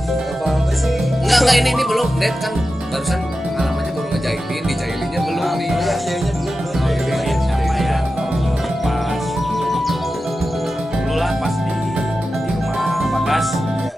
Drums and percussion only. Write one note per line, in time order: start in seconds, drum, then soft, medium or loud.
0.08 pandeiro soft
0.19 pandeiro medium
0.32 pandeiro medium
0.46 pandeiro medium
0.60 pandeiro soft
0.71 pandeiro medium
0.84 pandeiro medium
0.99 pandeiro medium
1.13 pandeiro soft
1.25 pandeiro medium
1.37 pandeiro medium
1.51 pandeiro medium
1.64 pandeiro soft
1.76 pandeiro medium
1.88 pandeiro soft
2.03 pandeiro medium
2.17 pandeiro soft
2.28 pandeiro medium
2.41 pandeiro medium
2.55 pandeiro medium
2.69 pandeiro soft
2.81 pandeiro medium
2.92 pandeiro medium
3.07 pandeiro medium
3.21 pandeiro soft
3.32 pandeiro medium
3.45 pandeiro medium
3.59 pandeiro medium
3.73 pandeiro soft
3.85 pandeiro medium
3.97 pandeiro medium
4.12 pandeiro medium
4.25 pandeiro soft
4.37 pandeiro medium
4.49 pandeiro medium
4.64 pandeiro medium
4.78 pandeiro soft
4.90 pandeiro medium
5.02 pandeiro medium
5.17 pandeiro medium
5.30 pandeiro soft
5.42 pandeiro medium
5.54 pandeiro medium
5.69 pandeiro medium
5.83 pandeiro soft
5.95 pandeiro medium
6.07 pandeiro medium
6.22 pandeiro medium
6.35 pandeiro soft
6.47 pandeiro medium
6.59 pandeiro medium
6.74 pandeiro medium
6.88 pandeiro soft
6.99 pandeiro medium
7.12 pandeiro medium
7.26 pandeiro medium
7.40 pandeiro soft
7.52 pandeiro medium
7.64 pandeiro medium
7.79 pandeiro medium
7.93 pandeiro soft
8.05 pandeiro medium
8.17 pandeiro medium
8.32 pandeiro medium
8.45 pandeiro soft
8.57 pandeiro medium
8.69 pandeiro medium
8.84 pandeiro medium
8.97 pandeiro soft
9.10 pandeiro medium
9.22 pandeiro medium
9.37 pandeiro medium
9.50 pandeiro soft
9.62 pandeiro medium
9.74 pandeiro medium
9.89 pandeiro medium
10.03 pandeiro soft
10.14 pandeiro medium
10.27 pandeiro medium
10.41 pandeiro medium
10.55 pandeiro soft
10.66 pandeiro medium
10.79 pandeiro medium
10.93 pandeiro medium
11.07 pandeiro soft
11.18 pandeiro medium
11.30 pandeiro medium
11.45 pandeiro medium
11.58 pandeiro soft
11.70 pandeiro medium
11.82 pandeiro medium
11.96 pandeiro medium
12.10 pandeiro soft
12.22 pandeiro medium
12.34 pandeiro medium
12.49 pandeiro medium
12.62 pandeiro soft
12.74 pandeiro medium
12.86 pandeiro medium
13.00 pandeiro medium
13.15 pandeiro soft
13.26 pandeiro medium
13.39 pandeiro medium
13.53 pandeiro medium
13.67 pandeiro soft
13.79 pandeiro medium